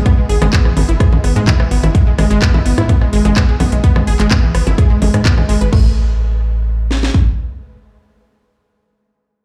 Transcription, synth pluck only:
\new Staff \with { instrumentName = "Synth pluck" } { \time 4/4 \key e \phrygian \tempo 4 = 127 b16 gis16 gis'16 gis16 b16 e16 b16 e'16 gis'16 gis16 b16 gis16 e'16 e16 b16 e'16 | gis16 gis16 gis16 gis16 b16 e'16 b16 e'16 b16 gis16 gis16 gis16 b16 gis'16 b16 gis16 | b16 gis16 gis'16 gis16 b16 e16 b16 e'16 gis'16 gis16 gis16 gis16 b16 gis16 gis16 b'16 | a8 r2. r8 |
r1 | }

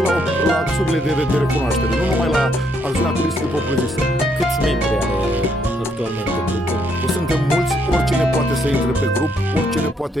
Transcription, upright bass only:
\new Staff \with { instrumentName = "Upright bass" } { \clef bass \time 4/4 \key f \minor \tempo 4 = 145 f,4. c,4. c,4~ | c,4. c,4 e,8 f,4~ | f,4. c,4. bes,,4~ | bes,,4. bes,4. f,4~ |
f,4. c,4. c,4~ | c,4. g,4 g,8 f,4 | }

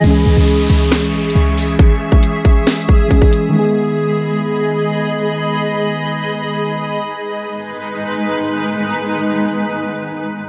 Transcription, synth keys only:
\new Staff \with { instrumentName = "Synth keys" } { \time 4/4 \key gis \minor \tempo 4 = 137 <e gis cis' gis'>1~ | <e gis cis' gis'>2. <e gis cis' gis'>4 | <dis gis b gis'>1~ | <dis gis b gis'>1 |
r1 | r1 | }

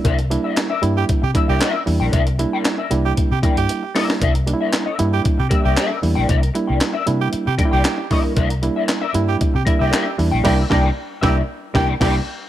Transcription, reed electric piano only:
\new Staff \with { instrumentName = "Reed electric piano" } { \time 4/4 \key c \mixolydian \tempo 4 = 115 <g bes d' e'>16 r16 <g bes d' e'>8. r16 <g bes d' e'>8. r16 <g bes d' e'>8. r16 <g bes d' e'>8~ | <g bes d' e'>16 r16 <g bes d' e'>8. r16 <g bes d' e'>8. r16 <g bes d' e'>8. r16 <g bes d' e'>8~ | <g bes d' e'>16 r16 <g bes d' ees' e'>8. r16 <g bes d' e'>8. r16 <g bes d' g'>8. r16 <g bes d' e'>8~ | <g bes d' e'>16 r16 <g bes d' e'>8. r16 <g bes d' e'>8. r16 <g bes d' ees' e'>8. r16 <g bes d' e'>8~ |
<g bes d' e'>16 r16 <g bes d' e'>8. r16 <g bes d' e'>8. r16 <g bes d' e'>8. r16 <g bes d' e'>8 | <g bes d' e'>8 <g bes d' e'>8 r8 <g bes d' e'>8 r8 <g bes d' e'>8 <g bes d' e'>8 r8 | }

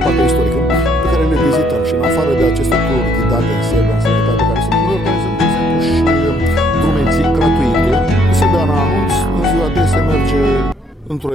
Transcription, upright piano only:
\new Staff \with { instrumentName = "Upright piano" } { \time 4/4 \key e \major \tempo 4 = 90 fis''16 fis''8. e''16 cis''8. b'16 dis''8. e''8. r16 | e''2 cis''8 a''16 gis''16 a''8 gis''8 | gis''4 e''8. cis''8. e''16 fis''16 gis''8 e''16 fis''16~ | fis''8 a''4 gis''8 fis''8 fis''16 e''4~ e''16 | }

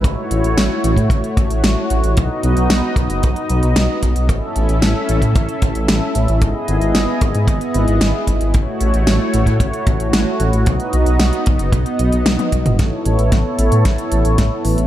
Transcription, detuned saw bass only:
\new Staff \with { instrumentName = "Detuned saw bass" } { \clef bass \time 4/4 \key a \lydian \tempo 4 = 113 a,,16 r16 a,,16 a,,16 a,,16 r16 a,,16 a,16 a,,16 r16 a,,16 a,,16 a,,16 r16 a,,16 a,,16 | b,,16 r16 b,,16 b,,16 b,,16 r16 b,,16 fis,,16 b,,16 r16 b,,16 b,,16 b,,16 r16 b,,16 b,,16 | a,,16 r16 a,,16 a,,16 a,,16 r16 a,,16 a,16 a,,16 r16 a,,16 a,,16 a,,16 r16 a,,16 a,,16 | gis,,16 r16 gis,,16 gis,,16 gis,,16 r16 gis,,16 gis,16 gis,,16 r16 gis,,16 gis,,16 gis,,16 r16 gis,,16 gis,,16 |
a,,16 r16 a,,16 a,,16 a,,16 r16 a,,16 a,16 a,,16 r16 a,,16 a,,16 a,,16 r16 a,,16 a,,16 | b,,16 r16 b,,16 b,,16 b,,16 r16 b,,16 fis,,16 b,,16 r16 b,,16 b,,16 b,,16 r16 b,,16 fis,,16 | a,,16 r16 a,,16 a,,16 a,,16 r16 a,,16 a,16 a,,16 r16 a,,16 a,,16 a,,16 r16 a,,16 a,,16 | }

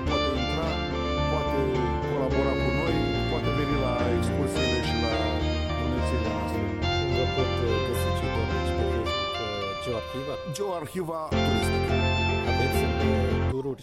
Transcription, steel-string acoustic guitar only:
\new Staff \with { instrumentName = "Steel-string acoustic guitar" } { \time 4/4 \key f \mixolydian \tempo 4 = 106 <d f c' d' a'>8 <f c' d' a'>16 <c' d' a'>16 <d f c' d' a'>8 <f c' d' a'>16 <c' d' a'>8 <c' d' a'>16 <f c' d' a'>8 <d f c' d' a'>8 <f c' d' a'>16 <c' d' a'>16 | <des f bes f' aes'>8 <f bes f' aes'>16 <bes f' aes'>16 <des f bes f' aes'>8 <f bes d' g'>16 <f bes d' g'>8 <f bes d' g'>16 <f bes d' g'>8 <bes, d f bes d' g'>8 <f bes d' g'>16 <f bes d' g'>16 | <ees f bes ees' bes'>8 <f bes ees' bes'>16 <bes ees' bes'>16 <ees f bes ees' bes'>8 <f bes ees' bes'>16 <bes ees' bes'>8 <bes ees' bes'>16 <f bes ees' bes'>8 <ees f bes ees' bes'>8 <f bes ees' bes'>16 <bes ees' bes'>16 | <f c' f' g'>8 <f c' f' g'>16 <c' f' g'>16 <f c' f' g'>8 <f c' f' g'>16 <c' f' g'>8 <c' f' g'>16 <f c' f' g'>8 <f c' f' g'>8 <f c' f' g'>16 <c' f' g'>16 |
r1 | <f a c' f' g'>8. <c' f' g'>16 <f a c' f' g'>8 <a c' f' g'>8. <c' f' g'>16 <a c' f' g'>8 <f a c' f' g'>16 <c' f' g'>16 <a c' f' g'>8 | }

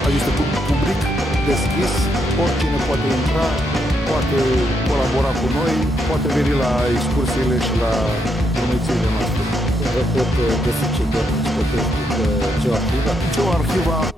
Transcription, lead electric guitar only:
\new Staff \with { instrumentName = "Lead electric guitar" } { \time 4/4 \key d \major \tempo 4 = 187 r4. <b' b''>8 <a' a''>4 <g' g''>4 | <g' g''>8 <g' g''>2 r4. | <a' a''>8 <fis' fis''>4. <e' e''>4 r8 <d' d''>8 | <cis' cis''>2.~ <cis' cis''>8 r8 |
r1 | r1 | r1 | r1 |
r1 | r1 | r1 | }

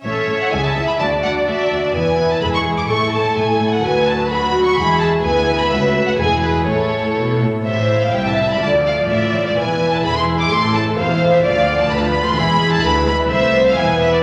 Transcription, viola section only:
\new Staff \with { instrumentName = "Viola section" } { \time 2/4 \key a \major \tempo 4 = 127 << { a'8 a'8 gis'8 gis'8 | fis'8 fis'8 fis'8 fis'8 | e'8 e'8 e'8 e'8 | e'8 e'8 e'8 e'8 |
fis'4 fis'4 | e'4 e'4 | fis'4 e'4 | e'4. r8 |
\key a \minor e'2 | f'2 | e'2~ | e'2 |
f'2 | e'2 | e'4 e'4 | } \\ { cis'8 cis'8 e'8 e'8 | d'8 d'8 d'8 d'8 | b8 b8 gis8 gis8 | a8 a8 a8 a8 |
fis2 | gis4 b4 | a4 gis4 | a4. r8 |
c16 e16 a16 c'16 c16 e16 g16 c'16 | d16 f16 a16 f16 d16 f16 a16 f16 | e16 e16 e16 e16 d16 e16 gis16 e16 | c16 e16 a16 e16 c16 e16 a16 e16 |
d16 f16 b16 f16 d16 f16 b16 f16 | e16 gis16 e16 gis16 d16 e16 gis16 e16 | a4 b4 | } >> }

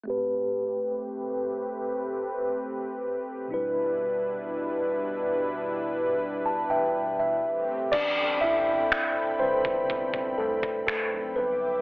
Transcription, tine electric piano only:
<<
  \new Staff \with { instrumentName = "Tine electric piano" } { \time 4/4 \key a \minor \tempo 4 = 61 r1 | r2 r8 a''16 <e'' g''>8 e''8 r16 | <d' d''>8 <e' e''>4 <c' c''>4 <a a'>8 <a a'>8 b'8 | }
  \new Staff \with { instrumentName = "Tine electric piano" } { \time 4/4 \key a \minor <a c' g' b'>2.~ <a c' g' b'>8 <b, fis g d' e' b'>8~ | <b, fis g d' e' b'>2.~ <b, fis g d' e' b'>8 r8 | r4. <c g b'>2 <d g b>8 | }
>>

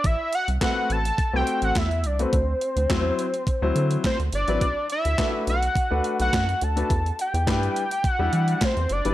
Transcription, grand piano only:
\new Staff \with { instrumentName = "Grand piano" } { \time 4/4 \key a \dorian \tempo 4 = 105 r4 <a c' fis' b'>8 r8. <a c' fis' b' c''>8. r8. <a c' fis' b'>16 | r4 <fis c' e' c''>8 r8. <fis c' e' c''>8. r8. <fis c' e' b'>16 | r4 <a d' fis' b'>8 r8. <a d' fis' b'>8. r8. <a d' fis' b'>16 | r4 <g d' e' b'>8 r8. <g d' e' g'>8. r8. <g d' e' b'>16 | }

